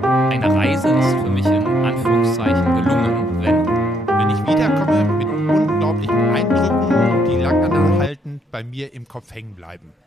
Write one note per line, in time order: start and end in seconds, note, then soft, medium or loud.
0.03 0.36 C3 medium
0.03 0.27 G4 medium
0.44 0.77 G2 medium
0.44 0.56 D#4 medium
0.64 0.76 C#4 medium
0.84 1.16 C3 medium
0.84 0.96 D#4 medium
1.04 1.28 F4 medium
1.25 1.57 G2 medium
1.45 1.57 D#4 medium
1.65 1.98 C3 medium
1.65 1.89 F4 medium
2.05 2.38 A#2 medium
2.05 2.29 F4 medium
2.46 2.79 F2 medium
2.46 2.58 C#4 medium
2.66 2.78 C4 medium
2.86 3.19 A#2 medium
2.86 2.98 C#4 medium
3.06 3.30 F4 medium
3.27 3.59 F2 medium
3.47 3.59 D#4 medium
3.67 4.00 A#2 medium
3.67 3.91 F4 medium
4.08 4.40 G#2 medium
4.08 4.32 G4 medium
4.48 4.80 D#3 medium
4.48 4.60 D#4 medium
4.68 4.80 C#4 medium
4.88 5.21 G#2 medium
4.88 5.00 D#4 medium
5.09 5.33 F4 soft
5.29 5.61 D#3 medium
5.49 5.61 D#4 medium
5.68 6.01 G#2 medium
5.68 5.92 F4 medium
6.09 6.42 A#2 medium
6.09 6.93 G#3 medium
6.09 6.33 F4 medium
6.50 6.83 F2 medium
6.50 6.62 C#4 medium
6.70 6.82 C4 medium
6.90 7.23 A#2 medium
6.90 7.12 G3 medium
6.90 7.02 C#4 medium
7.10 7.73 F3 medium
7.10 7.34 F4 medium
7.32 7.63 F2 medium
7.51 7.62 D#4 medium
7.71 8.04 G2 medium
7.71 7.91 D#3 medium
7.71 7.95 F4 medium
7.90 8.07 F3 medium